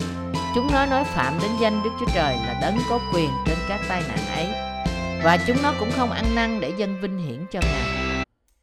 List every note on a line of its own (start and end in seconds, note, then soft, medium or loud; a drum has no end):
0.00 2.05 F2 medium
0.00 1.04 F3 medium
0.00 0.69 C4 medium
0.00 1.39 A4 medium
0.00 0.35 C5 medium
0.34 1.38 A3 soft
0.34 0.70 E5 medium
0.34 0.70 B5 medium
0.34 snare medium
0.69 1.73 C4 medium
0.69 1.38 C5 medium
0.69 1.40 A5 medium
0.69 kick medium
0.69 snare medium
1.04 3.81 E4 medium
1.04 snare soft
1.22 snare soft
1.39 2.09 A3 medium
1.39 1.74 C5 medium
1.39 2.08 C6 medium
1.39 snare medium
1.56 snare soft
1.73 2.08 B3 medium
1.73 2.47 C4 medium
2.07 4.82 C2 medium
2.07 3.82 C3 medium
2.07 2.76 G5 medium
2.07 kick medium
2.07 snare medium
2.44 4.17 B4 medium
2.60 snare soft
2.76 3.46 C4 medium
2.76 3.13 A4 medium
2.76 3.46 B5 medium
2.76 snare medium
3.12 4.16 G3 soft
3.12 3.46 B4 medium
3.12 snare medium
3.46 4.50 C4 medium
3.46 4.17 B4 medium
3.46 4.17 E5 medium
3.46 kick medium
3.46 snare loud
3.82 4.86 E4 soft
3.82 snare soft
3.99 snare soft
4.16 4.86 G3 medium
4.16 4.52 C5 medium
4.16 4.88 G5 medium
4.16 snare medium
4.34 snare soft
4.51 4.86 C4 soft
4.51 4.86 E5 medium
4.85 6.22 F2 medium
4.85 6.24 F3 medium
4.85 5.22 C5 medium
4.85 5.56 E5 medium
4.85 kick medium
4.85 snare medium
5.19 6.24 A4 medium
5.19 5.54 E5 medium
5.38 snare soft
5.55 6.24 C4 medium
5.55 5.90 C5 medium
5.55 6.26 D5 medium
5.55 snare medium
5.89 6.24 A3 soft
5.89 6.25 E5 medium
5.89 snare medium
6.23 7.24 C5 medium
6.23 kick medium
6.23 crash medium
7.62 8.24 C2 loud
7.62 7.96 C3 loud
7.62 8.24 C3 medium
7.62 7.97 G3 loud
7.62 7.98 C4 loud
7.62 7.98 E4 loud
7.62 8.24 E5 medium
7.62 kick loud
7.62 crash loud
7.62 crash medium
7.96 8.24 C3 medium
7.96 8.24 G3 medium
7.96 8.16 G3 medium
7.96 8.15 C4 medium
7.96 8.13 E4 medium
8.14 8.24 G3 medium
8.14 8.24 C4 medium
8.14 8.24 E4 medium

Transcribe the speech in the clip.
Chúng nó nói phạm đến danh Đức Chúa Trời là đấng có quyền trên các tai nạn ấy. Và chúng nó cũng không ăn năn để dân vinh hiển cho Ngài.